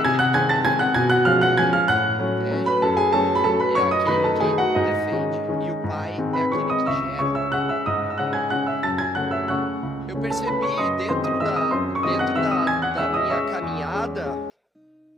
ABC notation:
X:1
M:3/4
L:1/16
Q:1/4=188
K:C#m
V:1 name="Grand piano"
[gg']2 [ff']2 [gg']2 [aa']2 [gg']2 [ff']2 | [gg']2 [ff']2 [^e^e']2 [ff']2 [gg']2 [ee']2 | [ff']8- [ff']2 [Bb]2 | [Aa]2 [Gg]2 [Aa]3 b [Aa]2 [Bb]2 |
[cc']2 [dd']2 [Bb]2 [Aa]2 [Gg]2 [Ff]2 | [Dd]12- | [Dd]6 [Bb]2 [cc']2 [dd']2 | [ec'e']4 [cc']2 [ee']2 [ff']2 [ee']2 |
[dd']3 e' [ff']2 [gg']2 [ff']2 [ee']2 | [aa']2 [gg']2 [ff']2 [ee']2 [fc'f']4- | [fc'f']4 z2 [Aa]2 [Bb]2 [cc']2 | [d^bd']4 [^Bb]2 [dd']2 [ee']2 [dd']2 |
[^B^b]3 c' [dd']2 [ff']2 [ee']2 [dd']2 | [gg']2 [ff']2 [ee']2 [dd']2 [ec'e']4- | [ec'e']4 z8 |]
V:2 name="Grand piano" clef=bass
^B,,4 [D,G,^B,]4 [D,G,B,]4 | B,,4 [^E,G,C]4 [E,G,C]4 | A,,4 [F,A,C]4 [F,A,C]4 | F,,4 [F,A,C]4 [F,A,C]4 |
F,,4 [D,A,D]4 [D,A,D]4 | G,,4 [D,G,C]4 [D,G,C]4 | G,,4 [D,G,^B,]4 [D,G,B,]4 | C,,4 [C,G,C]4 [C,G,C]4 |
G,,4 [C,G,C]4 [C,G,C]4 | F,,4 [C,A,C]4 [C,A,C]4 | C,,4 [C,A,C]4 [C,A,C]4 | F,,4 [D,G,^B,]4 [D,G,B,]4 |
F,,4 [D,G,^B,]4 [D,G,B,]4 | E,,4 [G,C]4 [G,C]4 | E,,4 [G,C]4 [G,C]4 |]